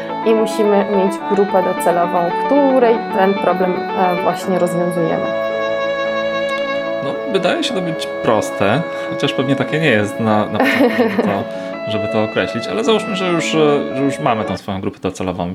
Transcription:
Already playing: A2 E3 C#5 E5 A5
0.08 C#4 A4
0.22 E4 E5
0.36 C#4 E4 C#5
0.51 E4 E5
0.64 A4
0.79 C#5 A5
0.92 E4 A4 C#5
1.06 E4 C#5
1.20 D2 F#3 D4
1.34 F#4
1.48 A2 A4
1.62 D5
1.74 D4 A4
1.87 F#4 A4
2.01 D4 F#4
2.15 F#4 A4
2.28 D4 A4
2.41 D5
2.55 F#4 A4
2.70 F#4
2.82 D2 D4
2.95 F#4
3.09 A2 A4
3.23 D5
3.35 D4 A4
3.49 F#4 A4
3.62 D4 F#4
3.75 F#4 A4
3.89 D4 A4
4.02 D5
4.15 F#4 A4
4.29 F#4
4.42 A2 E3 A4 C#5
4.55 C#5
4.70 E3
4.95 C#4 A4
5.11 E5
5.24 E4 C#5
5.37 E5
5.50 A4
5.65 A5
5.78 E4 C#5
5.92 C#5
6.05 A2 A4
6.32 E3
6.59 C#4 A4
6.74 E5
6.86 E4 C#5
7.00 E5
7.13 A4
7.28 A5
7.41 E4 C#5
7.55 C#5
7.67 G#2 E3 C#4 C#5
7.82 E4
7.95 G#3
8.24 C#4
8.38 G#4
8.51 E4
8.66 G#4
8.79 C#4 B4
8.95 B4
9.08 E4
9.25 E4
9.38 A2
9.54 C#5
9.69 E3
9.98 C#4
10.14 E5
10.29 E4 C#5
10.44 E5
10.59 A4
10.73 A5
10.88 E4 C#5
11.04 C#5
11.17 A2 E3 C#5
11.32 E3 A5
11.45 F#3 E5
11.54 C#4
11.73 G#3 E4 E5
11.87 A4 A5
12.02 A3
12.09 C#5
12.15 A5
12.28 E3 E5 A5
12.47 C#5
12.57 G#3
12.65 A4
12.84 A2 F#3 E5
12.98 A5
13.03 E3
13.12 E3 E5
13.20 C#4
13.38 A3 E4 C#5
13.52 C#6
13.57 A4
13.67 C#5
13.75 C#5
13.91 G#3 E5
14.11 C#5
14.27 A4
14.45 D2 D4 D5
14.49 F#3

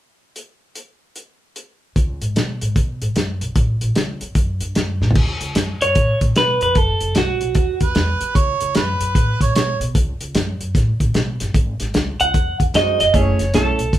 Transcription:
0.36 closed hi-hat
0.75 closed hi-hat
1.16 closed hi-hat
1.56 closed hi-hat
1.96 C#2, kick, closed hi-hat
2.21 G#2, closed hi-hat
2.36 B2, snare, closed hi-hat
2.61 G#2, closed hi-hat
2.76 B2, kick, closed hi-hat
3.02 G#2, closed hi-hat
3.16 F#2, snare, closed hi-hat
3.41 B1, closed hi-hat
3.56 A1, kick, closed hi-hat
3.81 A1, closed hi-hat
3.95 C#2, snare, closed hi-hat
4.21 E2, closed hi-hat
4.35 F#2, kick, closed hi-hat
4.61 G2, closed hi-hat
4.75 F#2, snare, closed hi-hat
5.01 A2, snare
5.11 floor tom
5.15 C#2, kick, crash
5.41 C#2, closed hi-hat
5.55 F#2, snare, closed hi-hat
5.81 F#2 C#5, closed hi-hat
5.95 A2, kick, closed hi-hat
6.21 A2, kick, closed hi-hat
6.36 B2 B4, snare, closed hi-hat
6.61 F2 B4, closed hi-hat
6.75 F#1 A4, kick, closed hi-hat
7.01 F#1, closed hi-hat
7.15 B1 F#4, snare, closed hi-hat
7.41 B1, closed hi-hat
7.55 D#2, kick, closed hi-hat
7.81 D#2 B4, kick, closed hi-hat
7.95 E2, snare, closed hi-hat
8.21 D#2, closed hi-hat
8.35 C#2 C#5, kick, closed hi-hat
8.61 C#2, closed hi-hat
8.75 F#2 B4, snare, closed hi-hat
9.01 F#2, closed hi-hat
9.15 A2, kick, closed hi-hat
9.41 A2 C#5, kick, closed hi-hat
9.55 B2 C#5, snare, closed hi-hat
9.80 B2, closed hi-hat
9.95 C#2, kick, closed hi-hat
10.21 C#2, closed hi-hat
10.35 F#2, snare, closed hi-hat
10.60 F#2, closed hi-hat
10.75 A2, kick, snare, closed hi-hat
11.00 A2, kick, closed hi-hat
11.14 B2, snare, closed hi-hat
11.40 G1, snare, closed hi-hat
11.54 G#1, kick, closed hi-hat
11.80 G#1, snare, closed hi-hat
11.94 C#2, snare, closed hi-hat
12.20 C#2 F#5, closed hi-hat
12.34 E2, kick, closed hi-hat
12.60 E2, kick, closed hi-hat
12.74 F#2 G#3 C4 D#4 F#4 D#5, snare, closed hi-hat
13.00 F1 D#5, snare, closed hi-hat
13.13 F#1 A3 C#4 E4 G#4 C#5, kick, closed hi-hat
13.39 F#1, snare, closed hi-hat
13.54 B1 A3 C#4 E4 A4, snare, closed hi-hat
13.79 B1, closed hi-hat
13.93 D#2, kick, snare, closed hi-hat

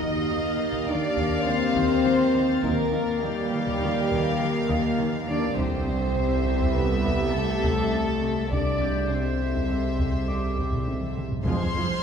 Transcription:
Already playing: D#2 D#4 G4 A#4 D#5 F5 A#5 F6 A#6
0.00 D#3
0.29 D#3 A6
0.59 D#3
0.73 taiko
0.87 D#3 D4 D5
1.16 D#3, taiko
1.45 D#3 C4 C5 A6
1.76 D#3, taiko
2.06 D#3 G5 C7
2.35 D#3
2.63 D#2 D#3 A#3 G4 A#4 F5, taiko
2.93 D#3
3.22 D#3 G3 G4
3.53 D#3
3.67 taiko
3.82 D#3
4.11 D#3, taiko
4.41 D#3
4.70 D#3, taiko
4.99 D#3
5.28 D#3 D4 D5
5.57 C2 C3 C4 G4 A4 C5 E5, taiko
5.87 C3
6.16 C3
6.46 C3
6.61 taiko
6.75 C3 B3 B4
7.05 C3, taiko
7.34 C3 A3 A4
7.64 C3, taiko
7.93 C3
8.22 C3
8.51 C2 C3 D4 G4 A4 D5 E5, taiko
8.81 C3 G6
9.10 C3 C4 C5
9.40 C3
9.55 taiko
9.69 C3
9.99 C3, taiko
10.27 C3 D5 D6
10.58 C3, taiko
10.73 taiko low-mid
10.87 C3, taiko high
11.02 taiko mid
11.17 C3, taiko mid
11.32 taiko low
11.45 F1 F2 F3 G#3 C4 F4 G#4 C5 C6 F6 G#6 C7, taiko
11.76 F1 F2 G#3 F4

